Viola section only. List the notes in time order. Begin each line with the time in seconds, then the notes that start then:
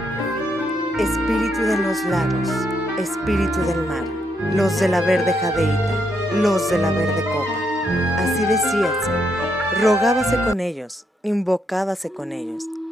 Already playing: A#4
0.20 G4
0.60 F4
0.96 D4
1.72 G4
2.49 F4
2.88 D#4
3.25 D4
3.63 A#4
4.02 G4
4.39 F4
4.76 C5
5.17 A#4
5.91 G#4
6.31 F4
6.69 G4
7.08 D#4
7.86 F4
8.24 G#4
8.64 G#4
9.02 C5
9.41 D5
9.83 C5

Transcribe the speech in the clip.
Espíritu de los lagos, espíritu del mar, los de la verde jadeíta, los de la verde copa. Así decíase, rogábase con ellos, invocábase con ellos,